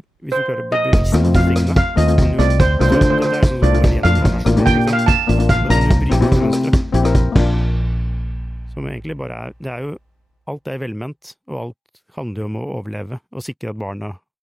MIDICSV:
0, 0, Header, 1, 5, 480
1, 0, Start_track
1, 0, Key_signature, -2, "major"
1, 0, Tempo, 414651
1, 1081, Time_signature, 4, 2, 24, 8
1, 15865, End_track
2, 0, Start_track
2, 0, Title_t, "Steel pan"
2, 0, Program_c, 0, 114
2, 368, Note_on_c, 0, 72, 77
2, 835, Note_on_c, 0, 75, 90
2, 859, Note_off_c, 0, 72, 0
2, 1512, Note_off_c, 0, 75, 0
2, 1566, Note_on_c, 0, 77, 70
2, 2031, Note_off_c, 0, 77, 0
2, 2045, Note_on_c, 0, 77, 80
2, 2282, Note_on_c, 0, 75, 75
2, 2290, Note_off_c, 0, 77, 0
2, 2727, Note_off_c, 0, 75, 0
2, 2763, Note_on_c, 0, 74, 86
2, 3007, Note_on_c, 0, 72, 80
2, 3009, Note_off_c, 0, 74, 0
2, 3233, Note_off_c, 0, 72, 0
2, 3247, Note_on_c, 0, 72, 73
2, 3326, Note_off_c, 0, 72, 0
2, 3342, Note_on_c, 0, 72, 55
2, 3403, Note_off_c, 0, 72, 0
2, 3417, Note_on_c, 0, 72, 58
2, 3486, Note_off_c, 0, 72, 0
2, 3500, Note_on_c, 0, 72, 58
2, 3579, Note_off_c, 0, 72, 0
2, 3592, Note_on_c, 0, 72, 71
2, 3669, Note_off_c, 0, 72, 0
2, 3681, Note_on_c, 0, 72, 51
2, 3754, Note_off_c, 0, 72, 0
2, 3768, Note_on_c, 0, 72, 62
2, 3846, Note_off_c, 0, 72, 0
2, 4201, Note_on_c, 0, 74, 76
2, 4669, Note_on_c, 0, 77, 97
2, 4693, Note_off_c, 0, 74, 0
2, 5345, Note_off_c, 0, 77, 0
2, 5391, Note_on_c, 0, 79, 90
2, 5706, Note_on_c, 0, 77, 82
2, 5722, Note_off_c, 0, 79, 0
2, 5863, Note_on_c, 0, 81, 91
2, 5875, Note_off_c, 0, 77, 0
2, 6357, Note_on_c, 0, 77, 85
2, 6362, Note_off_c, 0, 81, 0
2, 6464, Note_off_c, 0, 77, 0
2, 6602, Note_on_c, 0, 82, 93
2, 8229, Note_off_c, 0, 82, 0
2, 15865, End_track
3, 0, Start_track
3, 0, Title_t, "Steel pan"
3, 0, Program_c, 1, 114
3, 1299, Note_on_c, 1, 57, 77
3, 1311, Note_on_c, 1, 60, 69
3, 1323, Note_on_c, 1, 65, 88
3, 1384, Note_off_c, 1, 57, 0
3, 1390, Note_off_c, 1, 60, 0
3, 1396, Note_off_c, 1, 65, 0
3, 1431, Note_on_c, 1, 57, 63
3, 1445, Note_on_c, 1, 60, 59
3, 1455, Note_on_c, 1, 65, 68
3, 1579, Note_off_c, 1, 57, 0
3, 1586, Note_off_c, 1, 60, 0
3, 1591, Note_off_c, 1, 65, 0
3, 1679, Note_on_c, 1, 57, 55
3, 1689, Note_on_c, 1, 60, 49
3, 1700, Note_on_c, 1, 65, 65
3, 2038, Note_off_c, 1, 57, 0
3, 2043, Note_off_c, 1, 60, 0
3, 2049, Note_off_c, 1, 65, 0
3, 2270, Note_on_c, 1, 57, 72
3, 2278, Note_on_c, 1, 60, 64
3, 2291, Note_on_c, 1, 65, 76
3, 2350, Note_off_c, 1, 57, 0
3, 2354, Note_off_c, 1, 60, 0
3, 2360, Note_off_c, 1, 65, 0
3, 2397, Note_on_c, 1, 57, 67
3, 2408, Note_on_c, 1, 60, 62
3, 2421, Note_on_c, 1, 65, 72
3, 2616, Note_off_c, 1, 57, 0
3, 2621, Note_off_c, 1, 60, 0
3, 2628, Note_off_c, 1, 65, 0
3, 2763, Note_on_c, 1, 57, 64
3, 2771, Note_on_c, 1, 60, 60
3, 2785, Note_on_c, 1, 65, 69
3, 3002, Note_off_c, 1, 57, 0
3, 3005, Note_off_c, 1, 60, 0
3, 3013, Note_off_c, 1, 65, 0
3, 3232, Note_on_c, 1, 57, 65
3, 3242, Note_on_c, 1, 62, 65
3, 3254, Note_on_c, 1, 65, 72
3, 3310, Note_off_c, 1, 57, 0
3, 3315, Note_off_c, 1, 62, 0
3, 3321, Note_off_c, 1, 65, 0
3, 3356, Note_on_c, 1, 57, 63
3, 3365, Note_on_c, 1, 62, 62
3, 3379, Note_on_c, 1, 65, 79
3, 3500, Note_off_c, 1, 57, 0
3, 3505, Note_off_c, 1, 62, 0
3, 3512, Note_off_c, 1, 65, 0
3, 3596, Note_on_c, 1, 57, 62
3, 3605, Note_on_c, 1, 62, 59
3, 3621, Note_on_c, 1, 65, 63
3, 3955, Note_off_c, 1, 57, 0
3, 3959, Note_off_c, 1, 62, 0
3, 3967, Note_off_c, 1, 65, 0
3, 4190, Note_on_c, 1, 57, 63
3, 4203, Note_on_c, 1, 62, 69
3, 4213, Note_on_c, 1, 65, 79
3, 4268, Note_off_c, 1, 57, 0
3, 4274, Note_off_c, 1, 62, 0
3, 4279, Note_off_c, 1, 65, 0
3, 4316, Note_on_c, 1, 57, 63
3, 4327, Note_on_c, 1, 62, 61
3, 4339, Note_on_c, 1, 65, 76
3, 4534, Note_off_c, 1, 57, 0
3, 4539, Note_off_c, 1, 62, 0
3, 4545, Note_off_c, 1, 65, 0
3, 4668, Note_on_c, 1, 57, 61
3, 4677, Note_on_c, 1, 62, 61
3, 4693, Note_on_c, 1, 65, 68
3, 4912, Note_off_c, 1, 57, 0
3, 4916, Note_off_c, 1, 62, 0
3, 4924, Note_off_c, 1, 65, 0
3, 5150, Note_on_c, 1, 58, 73
3, 5163, Note_on_c, 1, 62, 59
3, 5174, Note_on_c, 1, 65, 76
3, 5227, Note_off_c, 1, 58, 0
3, 5234, Note_off_c, 1, 62, 0
3, 5239, Note_off_c, 1, 65, 0
3, 5276, Note_on_c, 1, 58, 61
3, 5287, Note_on_c, 1, 62, 62
3, 5300, Note_on_c, 1, 67, 74
3, 5418, Note_off_c, 1, 58, 0
3, 5424, Note_off_c, 1, 62, 0
3, 5430, Note_off_c, 1, 67, 0
3, 5508, Note_on_c, 1, 58, 55
3, 5517, Note_on_c, 1, 62, 55
3, 5528, Note_on_c, 1, 67, 65
3, 5869, Note_off_c, 1, 58, 0
3, 5873, Note_off_c, 1, 62, 0
3, 5879, Note_off_c, 1, 67, 0
3, 6100, Note_on_c, 1, 58, 71
3, 6114, Note_on_c, 1, 62, 67
3, 6122, Note_on_c, 1, 65, 75
3, 6181, Note_off_c, 1, 58, 0
3, 6188, Note_off_c, 1, 62, 0
3, 6192, Note_off_c, 1, 65, 0
3, 6227, Note_on_c, 1, 58, 65
3, 6239, Note_on_c, 1, 62, 58
3, 6252, Note_on_c, 1, 65, 70
3, 6447, Note_off_c, 1, 58, 0
3, 6453, Note_off_c, 1, 62, 0
3, 6459, Note_off_c, 1, 65, 0
3, 6582, Note_on_c, 1, 58, 63
3, 6592, Note_on_c, 1, 62, 61
3, 6604, Note_on_c, 1, 65, 72
3, 6827, Note_off_c, 1, 58, 0
3, 6832, Note_off_c, 1, 62, 0
3, 6838, Note_off_c, 1, 65, 0
3, 7056, Note_on_c, 1, 60, 65
3, 7068, Note_on_c, 1, 64, 58
3, 7078, Note_on_c, 1, 67, 80
3, 7138, Note_off_c, 1, 60, 0
3, 7144, Note_off_c, 1, 64, 0
3, 7149, Note_off_c, 1, 67, 0
3, 7183, Note_on_c, 1, 60, 76
3, 7189, Note_on_c, 1, 64, 74
3, 7204, Note_on_c, 1, 67, 87
3, 7330, Note_off_c, 1, 60, 0
3, 7333, Note_off_c, 1, 64, 0
3, 7340, Note_off_c, 1, 67, 0
3, 7417, Note_on_c, 1, 60, 73
3, 7428, Note_on_c, 1, 64, 61
3, 7440, Note_on_c, 1, 57, 77
3, 7782, Note_off_c, 1, 60, 0
3, 7788, Note_off_c, 1, 64, 0
3, 7793, Note_off_c, 1, 57, 0
3, 8018, Note_on_c, 1, 60, 84
3, 8030, Note_on_c, 1, 64, 74
3, 8043, Note_on_c, 1, 67, 87
3, 8098, Note_off_c, 1, 60, 0
3, 8104, Note_off_c, 1, 64, 0
3, 8111, Note_off_c, 1, 67, 0
3, 8142, Note_on_c, 1, 60, 82
3, 8156, Note_on_c, 1, 64, 67
3, 8168, Note_on_c, 1, 70, 81
3, 8363, Note_off_c, 1, 60, 0
3, 8370, Note_off_c, 1, 64, 0
3, 8376, Note_off_c, 1, 70, 0
3, 8472, Note_on_c, 1, 58, 71
3, 8518, Note_on_c, 1, 62, 70
3, 8559, Note_on_c, 1, 65, 78
3, 13030, Note_off_c, 1, 58, 0
3, 13077, Note_off_c, 1, 62, 0
3, 13118, Note_off_c, 1, 65, 0
3, 15865, End_track
4, 0, Start_track
4, 0, Title_t, "Fingered electric bass"
4, 0, Program_c, 2, 33
4, 1075, Note_on_c, 2, 29, 77
4, 1269, Note_off_c, 2, 29, 0
4, 1314, Note_on_c, 2, 39, 77
4, 1436, Note_off_c, 2, 39, 0
4, 1436, Note_on_c, 2, 41, 88
4, 2107, Note_off_c, 2, 41, 0
4, 2282, Note_on_c, 2, 39, 69
4, 2664, Note_off_c, 2, 39, 0
4, 2765, Note_on_c, 2, 36, 79
4, 3007, Note_off_c, 2, 36, 0
4, 3007, Note_on_c, 2, 38, 86
4, 3195, Note_off_c, 2, 38, 0
4, 3245, Note_on_c, 2, 36, 73
4, 3365, Note_on_c, 2, 50, 77
4, 3383, Note_off_c, 2, 36, 0
4, 4031, Note_off_c, 2, 50, 0
4, 4194, Note_on_c, 2, 36, 75
4, 4578, Note_off_c, 2, 36, 0
4, 4682, Note_on_c, 2, 41, 74
4, 4918, Note_off_c, 2, 41, 0
4, 4918, Note_on_c, 2, 34, 86
4, 5109, Note_off_c, 2, 34, 0
4, 5163, Note_on_c, 2, 33, 79
4, 5288, Note_on_c, 2, 46, 85
4, 5305, Note_off_c, 2, 33, 0
4, 5950, Note_off_c, 2, 46, 0
4, 6125, Note_on_c, 2, 33, 71
4, 6503, Note_off_c, 2, 33, 0
4, 6596, Note_on_c, 2, 34, 84
4, 6839, Note_off_c, 2, 34, 0
4, 6839, Note_on_c, 2, 36, 90
4, 7028, Note_off_c, 2, 36, 0
4, 7078, Note_on_c, 2, 34, 76
4, 7198, Note_on_c, 2, 48, 88
4, 7215, Note_off_c, 2, 34, 0
4, 7864, Note_off_c, 2, 48, 0
4, 8029, Note_on_c, 2, 34, 74
4, 8413, Note_off_c, 2, 34, 0
4, 8512, Note_on_c, 2, 34, 85
4, 13070, Note_off_c, 2, 34, 0
4, 15865, End_track
5, 0, Start_track
5, 0, Title_t, "Drums"
5, 1076, Note_on_c, 9, 42, 55
5, 1077, Note_on_c, 9, 36, 98
5, 1192, Note_off_c, 9, 42, 0
5, 1193, Note_off_c, 9, 36, 0
5, 1320, Note_on_c, 9, 37, 74
5, 1320, Note_on_c, 9, 42, 74
5, 1435, Note_off_c, 9, 37, 0
5, 1435, Note_off_c, 9, 42, 0
5, 1438, Note_on_c, 9, 42, 50
5, 1554, Note_off_c, 9, 42, 0
5, 1554, Note_on_c, 9, 42, 56
5, 1558, Note_on_c, 9, 36, 75
5, 1670, Note_off_c, 9, 42, 0
5, 1674, Note_off_c, 9, 36, 0
5, 1801, Note_on_c, 9, 37, 78
5, 1801, Note_on_c, 9, 42, 74
5, 1917, Note_off_c, 9, 37, 0
5, 1917, Note_off_c, 9, 42, 0
5, 1928, Note_on_c, 9, 42, 51
5, 2041, Note_off_c, 9, 42, 0
5, 2041, Note_on_c, 9, 42, 53
5, 2042, Note_on_c, 9, 36, 94
5, 2156, Note_off_c, 9, 42, 0
5, 2157, Note_off_c, 9, 36, 0
5, 2286, Note_on_c, 9, 42, 82
5, 2402, Note_off_c, 9, 42, 0
5, 2408, Note_on_c, 9, 42, 55
5, 2524, Note_off_c, 9, 42, 0
5, 2524, Note_on_c, 9, 36, 75
5, 2525, Note_on_c, 9, 42, 54
5, 2640, Note_off_c, 9, 36, 0
5, 2641, Note_off_c, 9, 42, 0
5, 2771, Note_on_c, 9, 37, 65
5, 2771, Note_on_c, 9, 42, 72
5, 2887, Note_off_c, 9, 37, 0
5, 2887, Note_off_c, 9, 42, 0
5, 2893, Note_on_c, 9, 42, 56
5, 3007, Note_on_c, 9, 36, 95
5, 3009, Note_off_c, 9, 42, 0
5, 3009, Note_on_c, 9, 42, 60
5, 3122, Note_off_c, 9, 36, 0
5, 3124, Note_off_c, 9, 42, 0
5, 3253, Note_on_c, 9, 37, 72
5, 3253, Note_on_c, 9, 42, 68
5, 3368, Note_off_c, 9, 37, 0
5, 3368, Note_off_c, 9, 42, 0
5, 3376, Note_on_c, 9, 42, 55
5, 3486, Note_on_c, 9, 36, 76
5, 3491, Note_off_c, 9, 42, 0
5, 3491, Note_on_c, 9, 42, 58
5, 3602, Note_off_c, 9, 36, 0
5, 3607, Note_off_c, 9, 42, 0
5, 3725, Note_on_c, 9, 37, 69
5, 3725, Note_on_c, 9, 42, 62
5, 3841, Note_off_c, 9, 37, 0
5, 3841, Note_off_c, 9, 42, 0
5, 3858, Note_on_c, 9, 42, 57
5, 3967, Note_on_c, 9, 36, 99
5, 3973, Note_off_c, 9, 42, 0
5, 3973, Note_on_c, 9, 42, 55
5, 4083, Note_off_c, 9, 36, 0
5, 4089, Note_off_c, 9, 42, 0
5, 4206, Note_on_c, 9, 42, 65
5, 4322, Note_off_c, 9, 42, 0
5, 4332, Note_on_c, 9, 42, 51
5, 4443, Note_off_c, 9, 42, 0
5, 4443, Note_on_c, 9, 42, 55
5, 4444, Note_on_c, 9, 36, 80
5, 4559, Note_off_c, 9, 42, 0
5, 4560, Note_off_c, 9, 36, 0
5, 4683, Note_on_c, 9, 37, 68
5, 4683, Note_on_c, 9, 42, 70
5, 4799, Note_off_c, 9, 37, 0
5, 4799, Note_off_c, 9, 42, 0
5, 4803, Note_on_c, 9, 42, 55
5, 4919, Note_off_c, 9, 42, 0
5, 4921, Note_on_c, 9, 36, 94
5, 4923, Note_on_c, 9, 42, 53
5, 5037, Note_off_c, 9, 36, 0
5, 5039, Note_off_c, 9, 42, 0
5, 5161, Note_on_c, 9, 37, 76
5, 5161, Note_on_c, 9, 42, 76
5, 5277, Note_off_c, 9, 37, 0
5, 5277, Note_off_c, 9, 42, 0
5, 5286, Note_on_c, 9, 42, 55
5, 5401, Note_on_c, 9, 36, 77
5, 5402, Note_off_c, 9, 42, 0
5, 5402, Note_on_c, 9, 42, 57
5, 5517, Note_off_c, 9, 36, 0
5, 5518, Note_off_c, 9, 42, 0
5, 5641, Note_on_c, 9, 37, 74
5, 5641, Note_on_c, 9, 42, 74
5, 5757, Note_off_c, 9, 37, 0
5, 5757, Note_off_c, 9, 42, 0
5, 5770, Note_on_c, 9, 42, 58
5, 5880, Note_on_c, 9, 36, 98
5, 5884, Note_off_c, 9, 42, 0
5, 5884, Note_on_c, 9, 42, 58
5, 5996, Note_off_c, 9, 36, 0
5, 5999, Note_off_c, 9, 42, 0
5, 6124, Note_on_c, 9, 42, 69
5, 6239, Note_off_c, 9, 42, 0
5, 6247, Note_on_c, 9, 42, 58
5, 6358, Note_on_c, 9, 36, 76
5, 6361, Note_off_c, 9, 42, 0
5, 6361, Note_on_c, 9, 42, 60
5, 6474, Note_off_c, 9, 36, 0
5, 6477, Note_off_c, 9, 42, 0
5, 6599, Note_on_c, 9, 37, 68
5, 6599, Note_on_c, 9, 42, 81
5, 6715, Note_off_c, 9, 37, 0
5, 6715, Note_off_c, 9, 42, 0
5, 6723, Note_on_c, 9, 42, 51
5, 6834, Note_off_c, 9, 42, 0
5, 6834, Note_on_c, 9, 42, 56
5, 6836, Note_on_c, 9, 36, 96
5, 6950, Note_off_c, 9, 42, 0
5, 6951, Note_off_c, 9, 36, 0
5, 7078, Note_on_c, 9, 37, 81
5, 7078, Note_on_c, 9, 42, 77
5, 7193, Note_off_c, 9, 37, 0
5, 7193, Note_off_c, 9, 42, 0
5, 7198, Note_on_c, 9, 42, 56
5, 7314, Note_off_c, 9, 42, 0
5, 7315, Note_on_c, 9, 36, 78
5, 7316, Note_on_c, 9, 42, 54
5, 7430, Note_off_c, 9, 36, 0
5, 7432, Note_off_c, 9, 42, 0
5, 7555, Note_on_c, 9, 37, 72
5, 7555, Note_on_c, 9, 42, 70
5, 7671, Note_off_c, 9, 37, 0
5, 7671, Note_off_c, 9, 42, 0
5, 7677, Note_on_c, 9, 42, 55
5, 7790, Note_off_c, 9, 42, 0
5, 7790, Note_on_c, 9, 42, 54
5, 7794, Note_on_c, 9, 36, 103
5, 7905, Note_off_c, 9, 42, 0
5, 7909, Note_off_c, 9, 36, 0
5, 8033, Note_on_c, 9, 42, 76
5, 8149, Note_off_c, 9, 42, 0
5, 8158, Note_on_c, 9, 37, 72
5, 8158, Note_on_c, 9, 42, 56
5, 8273, Note_off_c, 9, 42, 0
5, 8273, Note_on_c, 9, 42, 58
5, 8274, Note_off_c, 9, 37, 0
5, 8274, Note_on_c, 9, 36, 75
5, 8389, Note_off_c, 9, 42, 0
5, 8390, Note_off_c, 9, 36, 0
5, 8515, Note_on_c, 9, 49, 79
5, 8516, Note_on_c, 9, 36, 90
5, 8630, Note_off_c, 9, 49, 0
5, 8631, Note_off_c, 9, 36, 0
5, 15865, End_track
0, 0, End_of_file